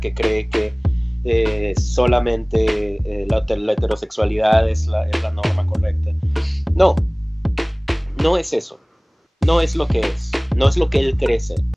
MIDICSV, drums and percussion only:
0, 0, Header, 1, 2, 480
1, 0, Start_track
1, 0, Tempo, 612245
1, 1627, Time_signature, 4, 2, 24, 8
1, 9204, End_track
2, 0, Start_track
2, 0, Title_t, "Drums"
2, 185, Note_on_c, 9, 38, 116
2, 185, Note_on_c, 9, 39, 95
2, 263, Note_off_c, 9, 39, 0
2, 264, Note_off_c, 9, 38, 0
2, 426, Note_on_c, 9, 38, 117
2, 426, Note_on_c, 9, 39, 93
2, 504, Note_off_c, 9, 39, 0
2, 505, Note_off_c, 9, 38, 0
2, 666, Note_on_c, 9, 36, 91
2, 745, Note_off_c, 9, 36, 0
2, 1146, Note_on_c, 9, 37, 100
2, 1146, Note_on_c, 9, 38, 72
2, 1224, Note_off_c, 9, 37, 0
2, 1224, Note_off_c, 9, 38, 0
2, 1387, Note_on_c, 9, 36, 81
2, 1466, Note_off_c, 9, 36, 0
2, 1625, Note_on_c, 9, 42, 69
2, 1626, Note_on_c, 9, 36, 116
2, 1704, Note_off_c, 9, 36, 0
2, 1704, Note_off_c, 9, 42, 0
2, 2000, Note_on_c, 9, 36, 101
2, 2078, Note_off_c, 9, 36, 0
2, 2104, Note_on_c, 9, 42, 82
2, 2105, Note_on_c, 9, 39, 94
2, 2106, Note_on_c, 9, 38, 119
2, 2182, Note_off_c, 9, 42, 0
2, 2184, Note_off_c, 9, 38, 0
2, 2184, Note_off_c, 9, 39, 0
2, 2584, Note_on_c, 9, 42, 73
2, 2587, Note_on_c, 9, 36, 88
2, 2662, Note_off_c, 9, 42, 0
2, 2665, Note_off_c, 9, 36, 0
2, 2961, Note_on_c, 9, 36, 94
2, 3039, Note_off_c, 9, 36, 0
2, 3066, Note_on_c, 9, 37, 101
2, 3067, Note_on_c, 9, 42, 81
2, 3144, Note_off_c, 9, 37, 0
2, 3145, Note_off_c, 9, 42, 0
2, 3548, Note_on_c, 9, 36, 116
2, 3548, Note_on_c, 9, 42, 71
2, 3626, Note_off_c, 9, 36, 0
2, 3626, Note_off_c, 9, 42, 0
2, 4026, Note_on_c, 9, 42, 81
2, 4028, Note_on_c, 9, 38, 115
2, 4028, Note_on_c, 9, 39, 89
2, 4105, Note_off_c, 9, 42, 0
2, 4106, Note_off_c, 9, 39, 0
2, 4107, Note_off_c, 9, 38, 0
2, 4268, Note_on_c, 9, 38, 121
2, 4268, Note_on_c, 9, 39, 98
2, 4346, Note_off_c, 9, 39, 0
2, 4347, Note_off_c, 9, 38, 0
2, 4505, Note_on_c, 9, 42, 76
2, 4509, Note_on_c, 9, 36, 88
2, 4583, Note_off_c, 9, 42, 0
2, 4587, Note_off_c, 9, 36, 0
2, 4987, Note_on_c, 9, 37, 97
2, 4987, Note_on_c, 9, 38, 72
2, 4988, Note_on_c, 9, 42, 77
2, 5066, Note_off_c, 9, 37, 0
2, 5066, Note_off_c, 9, 38, 0
2, 5067, Note_off_c, 9, 42, 0
2, 5230, Note_on_c, 9, 36, 83
2, 5308, Note_off_c, 9, 36, 0
2, 5468, Note_on_c, 9, 36, 117
2, 5468, Note_on_c, 9, 42, 72
2, 5546, Note_off_c, 9, 42, 0
2, 5547, Note_off_c, 9, 36, 0
2, 5842, Note_on_c, 9, 36, 98
2, 5921, Note_off_c, 9, 36, 0
2, 5947, Note_on_c, 9, 42, 86
2, 5948, Note_on_c, 9, 39, 99
2, 5949, Note_on_c, 9, 37, 73
2, 5949, Note_on_c, 9, 38, 120
2, 6025, Note_off_c, 9, 42, 0
2, 6027, Note_off_c, 9, 37, 0
2, 6027, Note_off_c, 9, 38, 0
2, 6027, Note_off_c, 9, 39, 0
2, 6187, Note_on_c, 9, 39, 96
2, 6188, Note_on_c, 9, 38, 119
2, 6266, Note_off_c, 9, 38, 0
2, 6266, Note_off_c, 9, 39, 0
2, 6427, Note_on_c, 9, 38, 89
2, 6428, Note_on_c, 9, 36, 103
2, 6505, Note_off_c, 9, 38, 0
2, 6506, Note_off_c, 9, 36, 0
2, 7388, Note_on_c, 9, 36, 121
2, 7388, Note_on_c, 9, 42, 74
2, 7388, Note_on_c, 9, 49, 98
2, 7466, Note_off_c, 9, 36, 0
2, 7467, Note_off_c, 9, 42, 0
2, 7467, Note_off_c, 9, 49, 0
2, 7523, Note_on_c, 9, 42, 61
2, 7601, Note_off_c, 9, 42, 0
2, 7627, Note_on_c, 9, 42, 87
2, 7706, Note_off_c, 9, 42, 0
2, 7762, Note_on_c, 9, 36, 102
2, 7840, Note_off_c, 9, 36, 0
2, 7866, Note_on_c, 9, 42, 89
2, 7868, Note_on_c, 9, 38, 119
2, 7868, Note_on_c, 9, 39, 96
2, 7945, Note_off_c, 9, 42, 0
2, 7946, Note_off_c, 9, 39, 0
2, 7947, Note_off_c, 9, 38, 0
2, 8003, Note_on_c, 9, 42, 53
2, 8081, Note_off_c, 9, 42, 0
2, 8107, Note_on_c, 9, 38, 118
2, 8107, Note_on_c, 9, 39, 96
2, 8108, Note_on_c, 9, 42, 76
2, 8185, Note_off_c, 9, 39, 0
2, 8186, Note_off_c, 9, 38, 0
2, 8186, Note_off_c, 9, 42, 0
2, 8244, Note_on_c, 9, 36, 104
2, 8322, Note_off_c, 9, 36, 0
2, 8345, Note_on_c, 9, 42, 77
2, 8348, Note_on_c, 9, 36, 93
2, 8423, Note_off_c, 9, 42, 0
2, 8426, Note_off_c, 9, 36, 0
2, 8586, Note_on_c, 9, 36, 98
2, 8590, Note_on_c, 9, 42, 77
2, 8665, Note_off_c, 9, 36, 0
2, 8668, Note_off_c, 9, 42, 0
2, 8827, Note_on_c, 9, 37, 105
2, 8827, Note_on_c, 9, 42, 78
2, 8905, Note_off_c, 9, 37, 0
2, 8906, Note_off_c, 9, 42, 0
2, 9067, Note_on_c, 9, 42, 70
2, 9145, Note_off_c, 9, 42, 0
2, 9204, End_track
0, 0, End_of_file